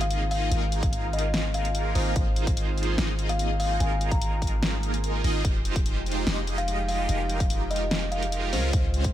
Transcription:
0.00 0.49 G#1 loud
0.00 5.41 G#3 medium
0.00 0.49 A#3 medium
0.00 5.41 C4 medium
0.00 0.49 D#4 medium
0.00 0.49 F4 medium
0.00 5.41 F4 medium
0.00 0.49 G#4 medium
0.00 0.49 D#5 medium
0.00 0.10 F5 medium
0.00 closed hi-hat medium
0.00 impact medium
0.11 closed hi-hat medium
0.31 0.38 F5 medium
0.31 open hi-hat medium
0.42 0.48 F5 medium
0.51 1.93 G#1 loud
0.51 1.93 A#3 medium
0.51 1.93 D#4 medium
0.51 1.93 F4 medium
0.51 1.93 G#4 medium
0.51 1.93 A#4 medium
0.51 closed hi-hat medium
0.72 closed hi-hat medium
0.83 kick loud
0.83 closed hi-hat medium
0.93 closed hi-hat medium
1.13 1.23 D#5 medium
1.13 closed hi-hat soft
1.19 closed hi-hat medium
1.34 snare loud
1.34 closed hi-hat medium
1.54 1.93 F5 medium
1.54 closed hi-hat medium
1.65 closed hi-hat medium
1.75 closed hi-hat medium
1.95 2.14 G#1 loud
1.95 2.13 A#3 medium
1.95 2.13 D#4 medium
1.95 2.13 F4 medium
1.95 2.13 G#4 medium
1.95 2.13 A#4 loud
1.95 2.26 C5 medium
1.95 open hi-hat medium
2.16 2.96 G#1 loud
2.16 2.96 A#3 medium
2.16 2.96 D#4 medium
2.16 2.96 F4 medium
2.16 2.96 G#4 medium
2.16 2.96 C5 loud
2.16 kick loud
2.16 closed hi-hat medium
2.36 closed hi-hat medium
2.47 kick loud
2.47 closed hi-hat medium
2.57 closed hi-hat medium
2.78 closed hi-hat medium
2.83 closed hi-hat medium
2.98 3.78 G#1 loud
2.98 3.78 A#3 medium
2.98 3.78 D#4 medium
2.98 3.78 F4 medium
2.98 3.78 G#4 medium
2.98 3.78 D#5 medium
2.98 snare loud
2.98 closed hi-hat medium
3.19 closed hi-hat medium
3.29 3.38 F5 medium
3.29 closed hi-hat medium
3.39 closed hi-hat medium
3.60 3.66 F5 medium
3.60 open hi-hat medium
3.70 3.77 F5 medium
3.80 5.22 G#1 loud
3.80 5.22 A#3 medium
3.80 5.22 D#4 medium
3.80 5.22 F4 medium
3.80 5.22 G#4 medium
3.80 5.22 A#4 medium
3.80 4.09 G#5 medium
3.80 closed hi-hat medium
4.01 closed hi-hat medium
4.11 4.52 A#5 medium
4.11 kick loud
4.11 closed hi-hat medium
4.22 closed hi-hat medium
4.42 kick medium
4.42 closed hi-hat soft
4.47 closed hi-hat medium
4.63 snare loud
4.63 closed hi-hat medium
4.83 closed hi-hat medium
4.94 closed hi-hat medium
5.04 closed hi-hat medium
5.24 5.43 G#1 loud
5.24 5.42 A#3 loud
5.24 5.42 D#4 medium
5.24 5.42 F4 medium
5.24 5.42 G#4 medium
5.24 5.42 D#5 loud
5.24 open hi-hat medium
5.45 6.25 F1 loud
5.45 8.50 F3 medium
5.45 8.50 G#3 medium
5.45 6.25 G#3 medium
5.45 8.50 D#4 medium
5.45 6.24 D#4 medium
5.45 6.25 F4 medium
5.45 8.50 G4 medium
5.45 6.24 G4 medium
5.45 6.25 C5 loud
5.45 kick loud
5.45 closed hi-hat medium
5.65 closed hi-hat medium
5.76 kick loud
5.76 closed hi-hat medium
5.86 closed hi-hat medium
6.06 closed hi-hat soft
6.12 closed hi-hat medium
6.27 7.07 F1 loud
6.27 7.07 G#3 medium
6.27 7.07 D#4 medium
6.27 7.07 F4 medium
6.27 7.07 G4 medium
6.27 7.07 D#5 medium
6.27 snare loud
6.27 closed hi-hat medium
6.47 closed hi-hat medium
6.58 6.67 F5 medium
6.58 closed hi-hat medium
6.68 closed hi-hat medium
6.88 6.95 F5 medium
6.88 open hi-hat medium
6.99 7.05 F5 medium
7.09 8.54 F1 loud
7.09 8.50 G#3 medium
7.09 8.50 D#4 medium
7.09 8.50 F4 medium
7.09 8.50 G4 medium
7.09 8.50 A#4 medium
7.09 closed hi-hat medium
7.29 closed hi-hat medium
7.40 kick loud
7.40 closed hi-hat medium
7.50 closed hi-hat medium
7.71 7.80 D#5 medium
7.71 closed hi-hat soft
7.76 closed hi-hat medium
7.91 snare loud
7.91 closed hi-hat medium
8.12 8.51 F5 medium
8.12 closed hi-hat medium
8.23 closed hi-hat medium
8.32 closed hi-hat medium
8.53 8.71 C#2 loud
8.53 9.13 C#3 medium
8.53 9.13 G#3 medium
8.53 8.71 G#3 medium
8.53 8.71 C4 medium
8.53 8.71 C#4 medium
8.53 9.13 F4 medium
8.53 8.71 F4 medium
8.53 8.71 A#4 loud
8.53 8.84 C5 medium
8.53 open hi-hat medium
8.73 9.13 C#2 loud
8.73 9.13 G#3 medium
8.73 9.13 C4 medium
8.73 9.13 C#4 medium
8.73 9.13 F4 medium
8.73 9.13 C5 loud
8.73 kick loud
8.73 closed hi-hat medium
8.94 closed hi-hat medium
9.04 kick loud
9.04 closed hi-hat medium

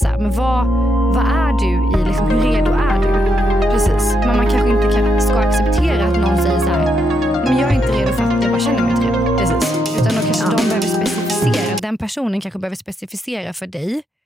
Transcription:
0.00 1.91 A#1 medium
0.00 1.92 A#3 medium
0.00 1.94 C#4 medium
0.00 0.79 F4 medium
0.00 1.92 A#4 medium
0.00 1.92 C5 medium
0.00 1.90 C#5 medium
0.00 1.92 F5 medium
0.00 0.79 G#5 medium
0.18 2.64 C6 medium
0.44 2.71 A#5 medium
1.94 3.83 F1 medium
1.94 7.66 G#3 medium
1.94 2.01 D#4 medium
1.94 5.74 D#4 medium
1.94 2.81 D#4 loud
1.94 3.84 F4 medium
1.94 4.63 F4 medium
1.94 2.80 D#5 loud
2.06 2.10 F4 medium
2.18 2.29 G#4 medium
2.30 2.34 C5 loud
2.30 4.63 D#5 medium
2.42 2.49 D#5 medium
2.54 2.65 D#4 medium
2.66 2.77 F4 loud
2.78 2.85 G#4 medium
2.78 8.47 F5 medium
2.90 3.63 G4 medium
2.90 2.97 C5 medium
2.90 3.63 G5 medium
3.02 3.13 D#5 medium
3.14 3.25 D#4 medium
3.26 3.37 G#4 medium
3.38 3.49 G#4 medium
3.50 3.61 C5 medium
3.62 4.25 G#4 loud
3.62 3.73 D#5 loud
3.62 4.24 G#5 loud
3.74 3.81 D#4 medium
3.86 5.75 G#1 medium
3.86 5.76 C4 medium
3.86 3.93 D#4 medium
3.86 6.55 D#4 medium
3.98 4.02 G#4 medium
4.10 4.21 C5 medium
4.22 4.26 D#5 loud
4.34 5.69 G#4 loud
4.34 4.41 G#5 medium
4.34 5.68 G#5 loud
4.46 4.57 D#4 medium
4.58 4.69 G#4 loud
4.58 5.78 C5 medium
4.70 4.77 C5 medium
4.82 4.89 D#5 medium
4.94 5.05 G#5 medium
5.06 5.17 D#4 medium
5.18 5.29 C5 medium
5.30 5.41 C5 medium
5.42 5.53 D#5 medium
5.54 5.65 G#5 loud
5.66 5.73 D#4 medium
5.78 7.67 C#2 medium
5.78 7.68 C#4 medium
5.78 8.47 F4 medium
5.78 7.68 F4 medium
5.78 5.85 F4 medium
5.78 6.75 F4 loud
5.78 6.75 F5 loud
5.90 5.94 G#4 medium
5.97 7.70 C#5 medium
6.02 6.13 C#5 medium
6.14 6.18 F5 loud
6.26 6.33 G#5 medium
6.38 6.49 F4 medium
6.50 6.61 G#4 loud
6.62 6.69 C#5 medium
6.74 7.37 D#4 medium
6.74 7.36 D#5 medium
6.74 6.81 F5 medium
6.86 6.97 G#5 medium
6.98 7.09 F4 medium
7.10 7.21 C#5 medium
7.22 7.33 C#5 medium
7.34 7.45 F5 medium
7.46 8.09 C4 loud
7.46 8.08 C5 medium
7.46 7.57 G#5 loud
7.58 7.65 F4 medium
7.70 9.59 A#1 medium
7.70 9.60 A#3 medium
7.70 9.62 C4 medium
7.70 7.77 F4 medium
7.70 9.60 A#4 medium
7.70 9.60 C5 medium
7.70 9.60 F5 medium
7.82 7.87 A#4 medium
7.94 8.05 C5 medium
8.05 8.10 C#5 medium
8.05 10.39 A#5 medium
8.14 10.39 C6 medium
8.18 9.52 A#3 loud
8.18 9.53 A#4 loud
8.18 8.25 F5 medium
8.30 8.41 F4 medium
8.42 8.53 A#4 loud
8.54 8.61 C5 medium
8.66 8.73 C#5 medium
8.78 8.89 F5 medium
8.90 9.01 F4 medium
9.02 9.13 C5 medium
9.14 9.25 C5 medium
9.26 9.37 C#5 medium
9.38 9.49 F5 loud
9.50 9.57 F4 medium
9.62 11.52 F3 medium
9.62 11.52 G#3 medium
9.62 10.59 D#4 loud
9.62 9.69 D#4 medium
9.62 11.79 F4 medium
9.62 11.52 F4 medium
9.62 11.52 G4 medium
9.62 10.59 D#5 loud
9.62 11.52 D#5 medium
9.62 snare soft
9.62 closed hi-hat soft
9.74 9.78 F4 medium
9.74 closed hi-hat soft
9.86 9.97 G#4 medium
9.86 open hi-hat medium
9.98 10.02 C5 loud
9.98 closed hi-hat soft
9.98 mid tom medium
10.10 10.17 D#5 medium
10.10 snare medium
10.10 closed hi-hat soft
10.22 10.33 D#4 medium
10.22 closed hi-hat soft
10.34 10.45 F4 loud
10.34 open hi-hat medium
10.38 11.79 D#5 medium
10.46 10.53 G#4 medium
10.46 closed hi-hat soft
10.58 11.20 G4 loud
10.58 10.65 C5 medium
10.58 11.20 G5 loud
10.58 snare medium
10.58 closed hi-hat soft
10.70 10.81 D#5 medium
10.70 closed hi-hat soft
10.82 10.93 D#4 medium
10.82 open hi-hat loud
10.94 11.04 G#4 medium
10.94 closed hi-hat soft
11.06 11.17 G#4 medium
11.06 snare medium
11.06 closed hi-hat soft
11.18 11.29 C5 medium
11.30 11.79 G#4 loud
11.30 11.41 D#5 loud
11.30 11.79 G#5 loud
11.30 open hi-hat medium
11.42 11.49 D#4 medium
11.42 closed hi-hat soft
11.42 mid tom medium
11.54 11.79 D#4 medium
11.54 11.61 D#4 medium
11.54 11.79 D#4 medium
11.54 11.79 G#4 medium
11.54 11.79 C5 medium
11.54 snare medium
11.54 closed hi-hat soft
11.66 11.70 G#4 medium
11.66 closed hi-hat soft

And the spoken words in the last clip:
Så här, men vad, vad är du i, liksom, hur redo är du? Precis. Men man kanske inte kan, ska acceptera att någon säger så här, men jag är inte redo för att jag bara känner mig inte redo. Precis. Utan då kanske Ja. de behöver specificera, den personen kanske behöver specificera för dig